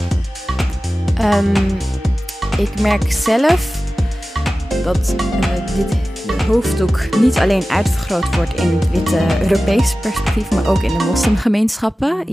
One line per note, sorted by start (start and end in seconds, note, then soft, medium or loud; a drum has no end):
0.00 0.08 F2 medium
0.00 2.05 D#4 medium
0.00 0.75 C5 medium
0.00 2.83 G5 medium
0.00 snare medium
0.00 closed hi-hat soft
0.11 0.20 F2 loud
0.11 kick loud
0.11 closed hi-hat medium
0.11 ride medium
0.24 closed hi-hat medium
0.30 3.98 A#4 medium
0.35 open hi-hat loud
0.35 ride medium
0.48 0.78 C2 medium
0.48 snare medium
0.48 high woodblock medium
0.59 kick loud
0.59 snare loud
0.59 clap loud
0.59 closed hi-hat medium
0.59 ride medium
0.73 closed hi-hat medium
0.84 1.26 F2 medium
0.84 open hi-hat loud
0.84 ride medium
1.08 kick loud
1.08 closed hi-hat medium
1.08 ride medium
1.21 snare soft
1.21 closed hi-hat medium
1.32 1.41 F2 medium
1.32 snare soft
1.32 open hi-hat loud
1.32 ride medium
1.32 high woodblock medium
1.45 1.75 F2 medium
1.45 ride soft
1.56 kick loud
1.56 snare loud
1.56 clap loud
1.56 closed hi-hat medium
1.56 ride medium
1.70 closed hi-hat medium
1.80 1.97 C2 loud
1.80 open hi-hat loud
1.80 ride medium
1.94 closed hi-hat soft
2.04 2.14 C2 loud
2.04 4.76 D4 medium
2.04 kick loud
2.04 closed hi-hat medium
2.04 ride medium
2.18 closed hi-hat medium
2.28 open hi-hat loud
2.28 ride medium
2.42 2.71 G1 medium
2.42 snare soft
2.42 closed hi-hat soft
2.42 high woodblock medium
2.53 kick loud
2.53 snare loud
2.53 clap loud
2.53 closed hi-hat medium
2.53 ride medium
2.66 clap soft
2.66 closed hi-hat medium
2.77 3.20 C2 medium
2.77 snare medium
2.77 open hi-hat loud
2.77 ride medium
2.90 5.92 F5 medium
2.90 closed hi-hat soft
2.90 high woodblock medium
3.02 kick loud
3.02 closed hi-hat medium
3.02 ride medium
3.14 snare loud
3.14 closed hi-hat medium
3.14 ride medium
3.26 open hi-hat loud
3.26 high woodblock medium
3.39 closed hi-hat soft
3.39 ride medium
3.50 kick loud
3.50 snare loud
3.50 clap loud
3.50 open hi-hat medium
3.50 ride medium
3.63 closed hi-hat medium
3.74 3.91 G1 medium
3.74 open hi-hat loud
3.74 ride medium
3.87 closed hi-hat soft
3.98 4.07 G1 loud
3.98 6.60 C4 medium
3.98 kick loud
3.98 closed hi-hat medium
3.98 ride medium
4.11 6.60 A4 medium
4.11 closed hi-hat medium
4.22 open hi-hat loud
4.22 ride medium
4.35 4.65 D2 medium
4.35 snare medium
4.35 high woodblock medium
4.46 kick loud
4.46 snare loud
4.46 clap loud
4.46 closed hi-hat medium
4.46 ride medium
4.60 closed hi-hat medium
4.70 5.13 G1 medium
4.70 4.81 G3 medium
4.70 4.81 A3 medium
4.70 4.81 C4 medium
4.70 4.81 F4 medium
4.70 4.86 C5 medium
4.70 open hi-hat loud
4.70 ride medium
4.94 kick loud
4.94 closed hi-hat medium
4.94 ride medium
5.08 5.17 G3 loud
5.08 5.17 A3 medium
5.08 5.17 C4 medium
5.08 5.17 F4 loud
5.08 snare soft
5.08 closed hi-hat medium
5.19 5.28 G1 medium
5.19 5.29 G3 medium
5.19 5.30 A3 medium
5.19 5.30 C4 medium
5.19 5.30 F4 loud
5.19 5.28 F5 medium
5.19 snare soft
5.19 open hi-hat loud
5.19 ride medium
5.19 high woodblock medium
5.32 5.62 G1 medium
5.32 5.90 G3 medium
5.32 5.90 A3 medium
5.32 5.91 C4 medium
5.32 5.91 G4 loud
5.32 5.40 F5 medium
5.32 ride soft
5.43 5.81 F5 medium
5.43 kick loud
5.43 snare loud
5.43 clap loud
5.43 closed hi-hat medium
5.43 ride medium
5.57 closed hi-hat medium
5.67 5.84 D1 loud
5.67 open hi-hat loud
5.67 ride medium
5.81 closed hi-hat soft
5.92 6.01 D2 loud
5.92 7.61 E4 medium
5.92 kick loud
5.92 closed hi-hat medium
5.92 ride medium
6.05 closed hi-hat medium
6.16 open hi-hat loud
6.16 ride medium
6.29 6.59 A1 medium
6.29 6.36 A4 medium
6.29 8.49 C5 medium
6.29 snare soft
6.29 high woodblock medium
6.40 6.49 A4 medium
6.40 kick loud
6.40 snare loud
6.40 clap loud
6.40 closed hi-hat medium
6.40 ride medium
6.53 closed hi-hat medium
6.64 7.07 D2 loud
6.64 6.75 D3 medium
6.64 6.75 E3 medium
6.64 6.75 G3 medium
6.64 6.75 E4 medium
6.64 6.80 G4 medium
6.64 10.57 G5 medium
6.64 open hi-hat loud
6.64 ride medium
6.89 kick loud
6.89 closed hi-hat medium
6.89 ride medium
7.02 snare soft
7.02 closed hi-hat medium
7.13 7.23 D3 loud
7.13 7.23 E3 medium
7.13 7.23 G3 medium
7.13 7.23 C4 loud
7.13 7.50 A4 medium
7.13 open hi-hat loud
7.13 ride medium
7.13 high woodblock medium
7.25 7.33 D2 loud
7.25 ride soft
7.37 kick loud
7.37 snare loud
7.37 clap loud
7.37 closed hi-hat medium
7.37 ride medium
7.50 closed hi-hat medium
7.61 9.79 D#4 medium
7.61 open hi-hat loud
7.61 open hi-hat medium
7.74 7.82 F2 medium
7.74 snare soft
7.74 closed hi-hat soft
7.85 7.94 F2 loud
7.85 kick loud
7.85 closed hi-hat medium
7.85 ride medium
7.99 closed hi-hat soft
8.04 11.42 A#4 medium
8.09 open hi-hat loud
8.09 ride medium
8.23 8.52 C2 medium
8.23 snare medium
8.23 high woodblock medium
8.34 kick loud
8.34 snare loud
8.34 clap loud
8.34 closed hi-hat medium
8.34 ride medium
8.47 closed hi-hat medium
8.58 9.00 F2 medium
8.58 8.68 F3 medium
8.58 8.68 G3 medium
8.58 8.68 A#3 medium
8.58 8.68 D#4 medium
8.58 8.73 A#4 medium
8.58 open hi-hat loud
8.58 ride medium
8.82 kick loud
8.82 closed hi-hat medium
8.82 ride medium
8.95 9.04 F3 medium
8.95 9.04 G3 medium
8.95 9.04 A#3 medium
8.95 9.04 D#4 loud
8.95 snare soft
8.95 closed hi-hat medium
9.06 9.15 F2 medium
9.06 9.17 F3 medium
9.06 9.17 G3 medium
9.06 9.17 A#3 medium
9.06 9.17 D#4 loud
9.06 9.15 D#5 medium
9.06 snare soft
9.06 open hi-hat loud
9.06 ride medium
9.06 high woodblock medium
9.19 9.49 F2 medium
9.19 9.78 F3 loud
9.19 9.78 G3 medium
9.19 9.78 A#3 medium
9.19 9.78 F4 loud
9.19 9.27 D#5 medium
9.19 ride soft
9.29 9.68 D#5 medium
9.29 kick loud
9.29 snare loud
9.29 clap loud
9.29 closed hi-hat medium
9.29 ride medium
9.44 closed hi-hat medium
9.55 9.72 C2 loud
9.55 9.63 F5 medium
9.55 open hi-hat loud
9.55 ride medium
9.68 9.75 F5 medium
9.68 closed hi-hat soft
9.79 9.88 C2 loud
9.79 11.42 D4 medium
9.79 10.27 A#5 medium
9.79 kick loud
9.79 closed hi-hat medium
9.79 ride medium
9.92 closed hi-hat medium
10.03 open hi-hat loud
10.03 ride medium
10.16 10.46 G1 medium
10.16 snare soft
10.16 closed hi-hat soft
10.16 high woodblock medium
10.27 kick loud
10.27 snare loud
10.27 clap loud
10.27 closed hi-hat medium
10.27 ride medium
10.40 11.42 F5 medium
10.40 closed hi-hat soft
10.51 10.94 C2 loud
10.51 10.62 C4 medium
10.51 10.62 D4 medium
10.51 10.62 F4 medium
10.51 10.62 D5 medium
10.51 open hi-hat loud
10.51 ride medium
10.65 10.72 A#5 medium
10.76 10.84 A#5 medium
10.76 kick loud
10.76 closed hi-hat medium
10.76 ride medium
10.88 10.96 A#5 medium
10.88 snare soft
10.88 closed hi-hat soft
11.00 11.10 C4 loud
11.00 11.10 D4 medium
11.00 11.10 F4 medium
11.00 11.10 C5 loud
11.00 11.08 A#5 medium
11.00 open hi-hat loud
11.00 ride medium
11.00 high woodblock medium
11.12 11.20 C2 loud
11.12 11.27 C4 medium
11.12 11.27 D4 medium
11.12 11.27 F4 medium
11.12 11.28 C5 loud
11.12 ride soft
11.23 kick loud
11.23 snare loud
11.23 clap loud
11.23 closed hi-hat medium
11.23 ride medium
11.37 11.42 C2 loud
11.37 closed hi-hat soft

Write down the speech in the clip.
Um, ik merk zelf dat uh, dit hoofddoek niet alleen uitvergroot wordt in het witte Europese perspectief, maar ook in de moslimgemeenschappen.